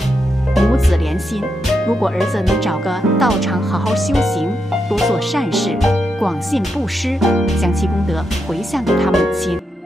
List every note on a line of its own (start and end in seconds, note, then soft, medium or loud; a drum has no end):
0.00 0.81 C2 medium
0.00 0.58 G#4 medium
0.00 0.46 C5 medium
0.00 1.68 D#5 medium
0.00 snare soft
0.00 hi-hat pedal soft
0.47 0.56 C5 medium
0.56 2.17 F4 soft
0.56 2.18 G#4 soft
0.56 1.41 C#5 medium
0.56 snare soft
0.83 1.63 D#2 medium
0.83 brush sweep soft
0.83 snare soft
1.43 1.68 C5 medium
1.64 2.44 G#2 medium
1.64 snare soft
1.64 hi-hat pedal medium
1.68 2.23 D#5 medium
2.20 2.45 C#5 medium
2.20 snare soft
2.46 3.27 A2 medium
2.46 3.04 D#4 medium
2.46 4.10 G4 medium
2.46 3.33 C5 medium
2.46 brush sweep soft
2.46 snare soft
3.04 4.08 G3 medium
3.04 4.08 A3 medium
3.04 4.08 C4 medium
3.04 4.09 D#4 medium
3.29 4.10 G2 medium
3.29 3.88 D5 medium
3.29 snare soft
3.29 hi-hat pedal medium
3.86 snare soft
3.90 4.16 D#5 medium
4.13 4.94 G#2 medium
4.13 5.00 A#4 medium
4.13 4.99 C5 medium
4.13 4.72 F#5 medium
4.13 brush sweep soft
4.13 snare soft
4.72 4.99 F5 medium
4.97 5.78 A#2 medium
4.97 snare medium
4.97 hi-hat pedal soft
5.01 5.78 A#4 medium
5.01 5.78 C5 medium
5.01 5.85 F5 medium
5.52 5.77 G#3 soft
5.52 5.77 A#3 soft
5.52 5.78 D4 soft
5.52 5.78 G4 medium
5.80 6.61 G2 medium
5.80 7.23 D5 medium
5.80 7.17 G5 medium
5.80 brush sweep soft
5.80 snare soft
5.85 7.23 A#4 medium
6.64 7.45 F2 medium
6.64 snare medium
6.64 hi-hat pedal soft
7.21 7.45 G3 medium
7.21 7.45 A#3 medium
7.21 7.45 D4 medium
7.21 7.45 F4 medium
7.21 8.84 A#4 medium
7.21 8.84 D5 medium
7.21 8.28 G5 medium
7.21 snare soft
7.47 8.28 D#2 medium
7.47 brush sweep soft
7.47 snare soft
8.30 9.10 D2 medium
8.30 snare medium
8.30 hi-hat pedal medium
8.86 9.10 F#3 medium
8.86 9.10 A#3 medium
8.86 9.11 C#4 medium
8.86 9.11 G#4 medium
8.86 9.15 C5 medium
8.86 snare soft
9.13 9.59 D#2 medium
9.13 9.59 F#4 medium
9.13 9.59 A#4 medium
9.13 9.59 C#5 medium
9.13 brush sweep soft
9.13 snare soft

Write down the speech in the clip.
母子连心，如果儿子能找个道场好好修行，多做善事，广信布施。将其功德回向给他母亲。